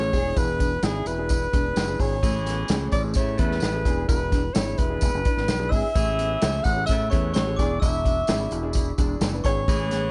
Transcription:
Already playing: saxophone section C#3 A3 E4, alto saxophone C#5
0.00 upright piano A3 C#4 G#4
0.13 fingered electric bass E1, upright piano D4 E4 G#4, clean electric guitar G#4, kick, open hi-hat, tambourine
0.36 fingered electric bass E1, clean electric guitar E4, alto saxophone B4, kick, closed hi-hat, tambourine
0.60 clean electric guitar D4, kick, closed hi-hat, tambourine
0.82 fingered electric bass G#1, upright piano D4 E4 G#4, clean electric guitar E4, alto saxophone G#4, snare, closed hi-hat, tambourine
1.06 fingered electric bass E1, alto saxophone B4, closed hi-hat, tambourine
1.18 upright piano D4 E4 G#4
1.29 clean electric guitar E4, kick, closed hi-hat, tambourine
1.53 fingered electric bass E1, clean electric guitar D4, upright piano D4 E4 G#4, kick, closed hi-hat, tambourine
1.76 fingered electric bass F#1, snare, closed hi-hat, tambourine
1.87 upright piano D4 E4 G#4
2.00 fingered electric bass G#1, clean electric guitar G#4, alto saxophone C#5, kick, open hi-hat, tambourine
2.22 fingered electric bass A1, saxophone section E3 C#4 G#4, clean electric guitar A3, upright piano A3 C#4 G#4, kick, closed hi-hat, tambourine
2.46 clean electric guitar B3, snare, closed hi-hat, tambourine
2.68 fingered electric bass C#2, upright piano A3 C#4 G#4, clean electric guitar C#4, snare, closed hi-hat, tambourine
2.92 fingered electric bass A1, alto saxophone D5, kick, closed hi-hat, tambourine
3.04 upright piano A3 C#4 G#4
3.14 fingered electric bass A2, saxophone section C#3 A3 E4, clean electric guitar C#4, alto saxophone C#5, kick, closed hi-hat, tambourine
3.37 fingered electric bass E2, saxophone section C#3 A3 E4, upright piano A3 C#4 G#4, clean electric guitar B3, alto saxophone B4, kick, closed hi-hat, tambourine
3.51 snare
3.60 fingered electric bass A1, snare, closed hi-hat, tambourine
3.73 upright piano A3 C#4 G#4
3.85 fingered electric bass E1, upright piano D4 E4 G#4, clean electric guitar G#4, kick, closed hi-hat, tambourine
4.08 fingered electric bass E1, clean electric guitar E4, alto saxophone B4, kick, closed hi-hat, tambourine
4.32 clean electric guitar D4, kick, snare, closed hi-hat, tambourine
4.54 fingered electric bass G#1, upright piano D4 E4 G#4, clean electric guitar E4, alto saxophone C#5, snare, closed hi-hat, tambourine
4.78 fingered electric bass E1, alto saxophone B4, kick, closed hi-hat, tambourine
4.89 upright piano D4 E4 G#4
5.01 fingered electric bass E1, clean electric guitar E4, kick, closed hi-hat, tambourine
5.15 fingered electric bass F#1
5.25 upright piano D4 E4 B4, clean electric guitar D4, kick, closed hi-hat, tambourine
5.37 fingered electric bass G#1, snare
5.48 fingered electric bass B1, snare, closed hi-hat, tambourine
5.59 upright piano D4 E4 G#4
5.69 fingered electric bass G#1, alto saxophone E5, glockenspiel E6, kick, open hi-hat, tambourine
5.74 clean electric guitar G#4
5.94 fingered electric bass A1, saxophone section E3 C#4 G#4, upright piano A3 C#4 G#4, clean electric guitar A3, kick, closed hi-hat, tambourine
6.19 clean electric guitar B3, closed hi-hat, tambourine
6.41 fingered electric bass C#2, upright piano A3 C#4 G#4, clean electric guitar C#4, snare, closed hi-hat, tambourine
6.64 fingered electric bass A1, alto saxophone F#5, glockenspiel F#6, kick, closed hi-hat, tambourine
6.76 upright piano A3 C#4 G#4
6.86 fingered electric bass A2, alto saxophone E5, glockenspiel E6, kick, closed hi-hat, tambourine
6.90 saxophone section C#3 A3 E4, clean electric guitar C#4
7.10 fingered electric bass E2, saxophone section C#3 A3 E4, upright piano A3 C#4 G#4, clean electric guitar B3, alto saxophone C#5, glockenspiel C#6, kick, closed hi-hat, tambourine
7.34 fingered electric bass A1, alto saxophone C#5, glockenspiel C#6, snare, closed hi-hat, tambourine
7.47 upright piano A3 C#4 G#4
7.56 fingered electric bass E1, upright piano D4 E4 G#4, clean electric guitar G#4, alto saxophone D5, glockenspiel D6, kick, closed hi-hat, tambourine
7.80 fingered electric bass E1, clean electric guitar E4, alto saxophone E5, glockenspiel E6, kick, closed hi-hat, tambourine
8.05 clean electric guitar D4, kick, closed hi-hat, tambourine
8.27 fingered electric bass G#1, upright piano D4 E4 G#4, clean electric guitar E4, snare, closed hi-hat, tambourine
8.51 fingered electric bass E1, closed hi-hat, tambourine
8.63 upright piano D4 E4 G#4
8.73 clean electric guitar E4, kick, closed hi-hat, tambourine
8.98 fingered electric bass E1, clean electric guitar D4, upright piano D4 E4 G#4, kick, closed hi-hat, tambourine
9.21 fingered electric bass F#1, snare, closed hi-hat, tambourine
9.33 upright piano D4 E4 B4
9.44 fingered electric bass G#1, clean electric guitar G#4, alto saxophone C#5, glockenspiel C#6, kick, closed hi-hat, tambourine
9.67 fingered electric bass A1, saxophone section E3 C#4 G#4, clean electric guitar A3, upright piano A3 C#4 G#4, kick, closed hi-hat, tambourine
9.91 clean electric guitar B3, snare, closed hi-hat, tambourine

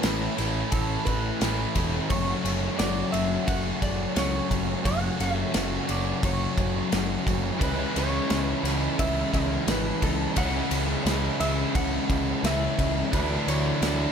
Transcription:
Already playing: overdriven electric guitar A2, resonator guitar played with a steel bar B4
0.02 picked electric bass A1, distorted electric guitar A2 E3 A3, overdriven electric guitar E3 A3 C#4 E4, snare, ride
0.36 picked electric bass A1, distorted electric guitar E3 A3, overdriven electric guitar C#4 E4, snare, ride
0.41 overdriven electric guitar A3
0.71 picked electric bass A1, overdriven electric guitar A2 E3 A3 C#4 E4, resonator guitar played with a steel bar A4, kick, ride
1.05 picked electric bass A1, resonator guitar played with a steel bar B4, kick, ride
1.40 picked electric bass A1, distorted electric guitar A2 E3 A3, overdriven electric guitar E3 A3 C#4 E4, snare, ride
1.75 picked electric bass E1, distorted electric guitar E3 A3, kick, ride
2.08 picked electric bass F#1, overdriven electric guitar F#2 C#3 F#3 A3 C#4 F#4, distorted electric guitar F#2, resonator guitar played with a steel bar C#5, kick, ride
2.12 distorted electric guitar C#3 F#3
2.44 picked electric bass F#1, distorted electric guitar C#3 F#3, ride
2.76 picked electric bass F#1, distorted electric guitar F#2, overdriven electric guitar F#3 A3 C#4, resonator guitar played with a steel bar D5, snare, ride
2.80 distorted electric guitar C#3 F#3, overdriven electric guitar F#4
3.10 picked electric bass F#1, distorted electric guitar F#3, overdriven electric guitar F#3 A3 C#4 F#4, resonator guitar played with a steel bar E5, ride
3.15 distorted electric guitar C#3
3.45 picked electric bass F#1, overdriven electric guitar F#2 C#3 F#3 A3 C#4 F#4, resonator guitar played with a steel bar F#5, kick, ride
3.82 picked electric bass F#1, resonator guitar played with a steel bar D5, kick, ride
4.14 picked electric bass C#2, distorted electric guitar F#2 C#3 F#3, overdriven electric guitar F#3 A3 C#4 F#4, resonator guitar played with a steel bar C#5, snare, ride
4.48 picked electric bass F#1, distorted electric guitar C#3 F#3, kick, ride
4.82 picked electric bass F#1, distorted electric guitar F#2 C#3 F#3, overdriven electric guitar F#2 C#3 F#3, resonator guitar played with a steel bar F#5, kick, ride
4.86 overdriven electric guitar A3 C#4 F#4
5.17 picked electric bass F#1, distorted electric guitar C#3 F#3, resonator guitar played with a steel bar E5, ride
5.52 picked electric bass F#1, distorted electric guitar F#2 C#3 F#3, overdriven electric guitar F#3 A3 C#4 F#4, snare, ride
5.85 distorted electric guitar C#3 F#3, overdriven electric guitar C#4 F#4
5.89 picked electric bass F#1, overdriven electric guitar F#3 A3, resonator guitar played with a steel bar D5, ride
6.21 picked electric bass F#1, overdriven electric guitar F#2 C#3 F#3 A3 C#4 F#4, resonator guitar played with a steel bar C#5, kick, ride
6.58 picked electric bass F#1, kick, ride
6.89 picked electric bass F#1, distorted electric guitar F#2 C#3 F#3, overdriven electric guitar F#3 A3 C#4 F#4, snare, ride
7.24 picked electric bass F#1, distorted electric guitar C#3 F#3, kick, ride
7.58 picked electric bass C#2, overdriven electric guitar C#3 E3 G#3 C#4 E4, distorted electric guitar C#3 G#3, kick, ride
7.62 distorted electric guitar C#4, resonator guitar played with a steel bar B4
7.94 picked electric bass C#2, distorted electric guitar G#3 C#4, resonator guitar played with a steel bar C#5, ride
8.27 picked electric bass C#2, distorted electric guitar C#3 G#3 C#4, overdriven electric guitar E3 G#3 C#4 E4, snare, ride
8.46 resonator guitar played with a steel bar B4
8.62 picked electric bass C#2, overdriven electric guitar G#3 C#4 E4, distorted electric guitar C#4, snare, ride
8.67 distorted electric guitar G#3
8.96 picked electric bass C#2, overdriven electric guitar C#3 E3 G#3 C#4 E4, resonator guitar played with a steel bar E5, kick, ride
9.33 picked electric bass C#2, resonator guitar played with a steel bar C#5, kick, ride
9.66 picked electric bass G#1, distorted electric guitar C#3 G#3 C#4, overdriven electric guitar E3 G#3 C#4 E4, resonator guitar played with a steel bar B4, snare, ride
10.01 picked electric bass C#2, distorted electric guitar G#3 C#4, resonator guitar played with a steel bar A4, kick, ride
10.35 picked electric bass C#2, overdriven electric guitar C#3 E3 G#3 C#4 E4, distorted electric guitar C#3 G#3, resonator guitar played with a steel bar F#5, kick, ride
10.39 distorted electric guitar C#4
10.71 picked electric bass C#2, distorted electric guitar G#3 C#4, ride
11.04 picked electric bass C#2, distorted electric guitar C#3 G#3, overdriven electric guitar E3 G#3 C#4 E4, snare, ride
11.10 distorted electric guitar C#4
11.38 picked electric bass C#2, overdriven electric guitar G#3 C#4 E4, distorted electric guitar C#4, resonator guitar played with a steel bar E5, ride
11.44 distorted electric guitar G#3
11.72 picked electric bass C#2, overdriven electric guitar C#3 E3 G#3 C#4 E4, resonator guitar played with a steel bar F#5, kick, ride
12.09 picked electric bass C#2, kick, ride
12.41 picked electric bass C#2, distorted electric guitar C#3 G#3, overdriven electric guitar E3 G#3 C#4 E4, snare, ride
12.46 distorted electric guitar C#4, resonator guitar played with a steel bar E5
12.77 picked electric bass C#2, distorted electric guitar G#3 C#4, kick, ride
13.10 picked electric bass D2, overdriven electric guitar D3 E3 A3 D4, distorted electric guitar D3 A3, resonator guitar played with a steel bar B4, kick, ride
13.15 distorted electric guitar D4, overdriven electric guitar E4
13.45 picked electric bass D2, distorted electric guitar A3 D4, resonator guitar played with a steel bar C#5, ride
13.80 picked electric bass D2, overdriven electric guitar D3 A3 D4 E4, distorted electric guitar D3 A3, snare, ride
13.85 distorted electric guitar D4

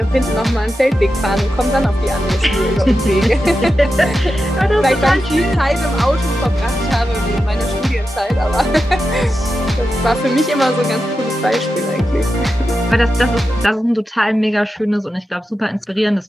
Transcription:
Already playing: string section A#4 F5 G5 D6, downlifter
0.11 detuned saw bass G1, supersaw synth F3 A#3 D4 G4 D5, analog synth lead D5
0.22 open hi-hat
0.45 kick, clap
0.68 open hi-hat
0.92 detuned saw bass F1, supersaw synth F3 A3 C4 G4 C5, string section A4 F5 G5 C6, analog synth lead C5, kick
1.15 open hi-hat
1.26 detuned saw bass F1, supersaw synth F3 A3 C4 G4 D5, analog synth lead D5
1.38 kick, clap
1.61 detuned saw bass F1, supersaw synth F3 A3 C4 G4 D5, analog synth lead D5, open hi-hat
1.84 kick
2.07 open hi-hat
2.30 kick, clap
2.42 detuned saw bass F1, supersaw synth F3 A3 C4 G4 A4, analog synth lead A4
2.53 open hi-hat
2.76 detuned saw bass C2, supersaw synth D#3 G3 C4 G4 C5, string section D#4 G4 C5, analog synth lead C5, kick
2.88 clap
2.99 open hi-hat
3.11 detuned saw bass C2, supersaw synth D#3 G3 C4 G4 D5, analog synth lead D5
3.22 kick, clap
3.45 detuned saw bass C2, supersaw synth D#3 G3 C4 G4 D5, analog synth lead D5, open hi-hat
3.68 kick
3.80 detuned saw bass C2, supersaw synth D#3 G3 C4 G4 C5, analog synth lead C5
3.92 open hi-hat
4.15 detuned saw bass C2, supersaw synth D#3 G3 C4 G4 C5, analog synth lead C5, kick, clap
4.38 detuned saw bass C2, supersaw synth D#3 G3 C4 G4 C5, analog synth lead C5, open hi-hat
4.61 detuned saw bass A#1, supersaw synth F3 A#3 D4 A#4 D5, string section A#4 D5 F5 D6, analog synth lead D5, kick
4.84 open hi-hat
4.95 detuned saw bass A#1, supersaw synth F3 A#3 D4 A#4 F5, analog synth lead F5
5.07 kick, clap
5.30 detuned saw bass A#1, supersaw synth F3 A#3 D4 A#4 F5, analog synth lead F5, open hi-hat
5.53 kick
5.76 open hi-hat
5.99 kick, clap
6.11 detuned saw bass A#1, supersaw synth F3 A#3 D4 A#4 C5, analog synth lead C5
6.22 open hi-hat
6.45 detuned saw bass G1, supersaw synth F3 A#3 D4 G4 D5, analog synth lead D5, string section G5, kick
6.57 clap
6.68 open hi-hat
6.80 detuned saw bass G1, supersaw synth F3 A#3 D4 G4 F5, analog synth lead F5
6.92 kick, clap
7.15 detuned saw bass G1, supersaw synth F3 A#3 D4 G4 F5, analog synth lead F5, open hi-hat
7.38 kick
7.49 detuned saw bass G1, supersaw synth F3 A#3 D4 G4 D5, analog synth lead D5
7.61 open hi-hat
7.84 kick, clap
8.07 open hi-hat
8.30 detuned saw bass F1, supersaw synth F3 A3 C4 G4 C5, string section A4 C6, analog synth lead C5, kick
8.53 open hi-hat
8.65 detuned saw bass F1, supersaw synth F3 A3 C4 G4 D5, analog synth lead D5
8.76 kick, clap
8.99 detuned saw bass F1, supersaw synth F3 A3 C4 G4 D5, analog synth lead D5, open hi-hat
9.22 kick
9.45 open hi-hat
9.69 kick, clap
9.80 detuned saw bass F1, supersaw synth F3 A3 C4 G4 A4, analog synth lead A4
9.92 open hi-hat
10.15 supersaw synth D#3 G3 C4 G4 C5, string section D#4 G4 C5, analog synth lead C5
10.26 clap
10.38 open hi-hat
10.49 supersaw synth D#3 G3 C4 G4 D5, analog synth lead D5
10.61 clap
10.84 supersaw synth D#3 G3 C4 G4 D5, analog synth lead D5, open hi-hat
11.19 supersaw synth D#3 G3 C4 G4 C5, analog synth lead C5
11.30 open hi-hat
11.53 supersaw synth D#3 G3 C4 G4 C5, analog synth lead C5, clap
11.76 supersaw synth D#3 G3 C4 G4 C5, analog synth lead C5, open hi-hat
11.98 detuned saw bass A#1, felt piano F3 A#3 D4 A#4, supersaw synth F3 A#3 D4 A#4 D5, string section A#4 D5 F5 D6, analog synth lead D5, kick
12.22 open hi-hat
12.34 detuned saw bass A#1, supersaw synth F3 A#3 D4 A#4 F5, analog synth lead F5
12.45 kick, clap
12.67 detuned saw bass A#1, felt piano F3 A#3 D4 A#4, supersaw synth F3 A#3 D4 A#4 F5, analog synth lead F5, open hi-hat
12.92 kick
13.15 open hi-hat
13.38 kick, clap
13.49 detuned saw bass A#1, supersaw synth F3 A#3 D4 A#4 C5, analog synth lead C5
13.61 open hi-hat

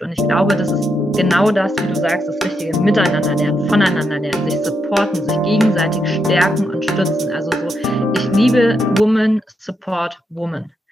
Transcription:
0.18 tine electric piano D3 G#3 A#3 F4, kalimba F4 D5, shaker
0.50 kalimba D#4 C5, finger snap, cross-stick, shaker
0.67 tine electric piano D3 G#3 A#3 F4, kalimba D4 A#4, shaker
0.82 shaker
1.00 kalimba C4 G#4
1.14 tine electric piano D3 G#3 A#3 F4, kalimba C4 G#4, shaker
1.31 finger snap, cross-stick, shaker
1.46 shaker
1.64 kalimba D#4 C5
1.77 tine electric piano D3 G#3 A#3 F4, finger snap, cross-stick, shaker
1.95 kalimba F4 D5, shaker
2.09 shaker
2.41 kalimba D4 A#4, finger snap, cross-stick, shaker
2.59 shaker
2.73 tine electric piano D3 G3 A#3 F4, shaker
2.91 kalimba D#4 C5
3.05 kalimba F4 D5, finger snap, cross-stick, shaker
3.22 tine electric piano D3 G3 A#3 F4, shaker
3.37 kalimba D4 A#4, shaker
3.69 tine electric piano D3 G3 A#3 F4, kalimba D4 A#4, shaker
3.86 kalimba A#3 G4, finger snap, cross-stick, shaker
4.01 kalimba D4 A#4, shaker
4.33 tine electric piano D3 G3 A#3 F4, kalimba D#4 C5, finger snap, cross-stick, shaker
4.50 kalimba F4 D5, shaker
4.64 kalimba D4 A#4, shaker
4.97 kalimba D#4 C5, finger snap, cross-stick, shaker
5.15 kalimba D4 A#4, shaker
5.28 tine electric piano D#3 G3 D4 F4, kalimba F4 D5, shaker
5.61 kalimba D#4 C5, finger snap, cross-stick, shaker
5.78 tine electric piano D#3 G3 D4 F4, kalimba D4 A#4, shaker
5.93 shaker
6.10 kalimba A#3 G4
6.24 tine electric piano D#3 G3 D4 F4, kalimba A#3 G4, shaker
6.41 finger snap, cross-stick, shaker
6.57 shaker
6.74 kalimba D#4 C5
6.88 tine electric piano D#3 G3 D4 F4, finger snap, cross-stick, shaker
7.05 kalimba F4 D5, shaker
7.19 shaker
7.52 kalimba D4 A#4, finger snap, cross-stick, shaker
7.70 shaker
7.84 tine electric piano C3 G#3 A#3 G4, shaker
8.02 kalimba D#4 C5
8.16 kalimba G4 D#5, finger snap, cross-stick, shaker
8.33 tine electric piano C3 G#3 A#3 G4, shaker
8.48 kalimba D#4 A#4, shaker
8.79 tine electric piano C3 G#3 A#3 G4, kalimba D4 A#4, shaker
8.96 finger snap, cross-stick

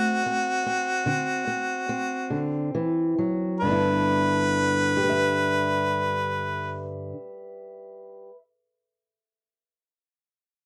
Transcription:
Already playing: steel-string acoustic guitar A3 C4, harmonica F#4
0.26 steel-string acoustic guitar C4
0.66 steel-string acoustic guitar C4
1.06 steel-string acoustic guitar D3 C4
1.47 steel-string acoustic guitar C4
1.89 steel-string acoustic guitar C4
2.30 steel-string acoustic guitar D3
2.75 steel-string acoustic guitar E3
3.18 steel-string acoustic guitar F#3
3.60 steel-string acoustic guitar G2, harmonica B4
3.65 steel-string acoustic guitar D3 B3
3.69 steel-string acoustic guitar D4 E4
4.97 steel-string acoustic guitar G4
5.03 steel-string acoustic guitar B4
5.09 steel-string acoustic guitar E5

